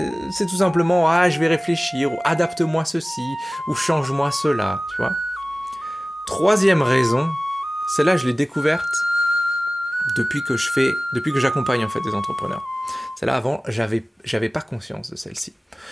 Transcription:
0.00 0.12 G#5 medium
0.11 0.61 A#5 medium
0.59 1.09 G#5 medium
1.08 1.57 F#5 medium
1.55 2.80 F5 medium
3.04 3.54 A#5 medium
3.52 4.02 C6 medium
4.01 4.47 C#6 medium
4.46 4.93 D#6 medium
4.91 5.38 F#6 medium
5.37 5.83 C#6 medium
5.81 6.28 D#6 medium
6.26 6.74 C#6 medium
6.72 7.20 C6 medium
7.18 7.65 C#6 medium
7.63 8.29 D#6 medium
8.54 9.94 F6 loud
9.93 10.39 F#6 medium
10.37 11.29 F6 medium
11.29 11.76 D#6 medium
11.74 12.67 C#6 medium
12.65 13.14 C6 medium

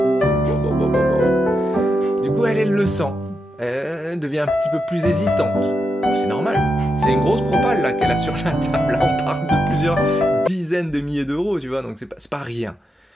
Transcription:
0.00 0.19 G3 soft
0.00 0.19 C4 soft
0.00 0.19 G4 soft
0.00 0.21 E5 medium
0.21 0.68 D2 medium
0.21 0.94 D5 medium
0.70 1.18 F#3 soft
0.70 1.18 C4 soft
0.70 1.18 E4 soft
0.94 1.21 C5 medium
1.19 1.72 F#3 soft
1.19 1.72 C4 soft
1.19 1.72 E4 soft
1.19 1.48 B4 medium
1.46 1.74 A4 medium
1.74 2.13 G3 soft
1.74 2.18 B3 soft
1.74 2.18 D4 soft
1.74 4.77 G4 medium
2.29 2.68 D3 soft
2.85 3.23 G2 soft
4.48 5.03 E5 medium
5.03 5.53 G2 soft
5.03 5.28 D5 medium
5.27 6.05 E5 medium
5.54 6.02 G3 soft
5.54 6.02 B3 soft
5.54 6.02 D4 soft
6.03 6.51 G3 soft
6.03 6.52 B3 soft
6.03 6.52 D4 soft
6.03 6.54 F#5 medium
6.54 7.03 D2 soft
6.54 7.04 G5 medium
7.02 7.51 G3 soft
7.02 7.52 B3 soft
7.02 7.52 D4 soft
7.02 7.54 A5 medium
7.53 8.00 G3 soft
7.53 8.01 B3 soft
7.53 8.01 D4 soft
7.53 8.03 G5 medium
8.01 8.51 A1 soft
8.01 8.76 F#5 medium
8.52 8.99 D3 soft
8.52 8.99 C4 soft
8.52 8.99 D4 soft
8.75 9.02 E5 medium
9.00 9.47 D3 soft
9.00 9.47 C4 soft
9.00 9.47 D4 soft
9.00 9.50 F#5 medium
9.49 9.97 G1 medium
9.49 9.97 G5 medium
9.97 10.44 G3 soft
9.97 10.45 B3 soft
9.97 10.45 D4 soft
9.97 10.22 D5 medium
10.21 10.47 E5 medium

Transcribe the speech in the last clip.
Ouh, Du coup, elle, elle le sent. Elle devient un petit peu plus hésitante. Oh, c'est normal. C'est une grosse propale qu'elle a sur la table. On parle de plusieurs dizaines de milliers d'euros, tu vois, donc c'est pas, pas rien.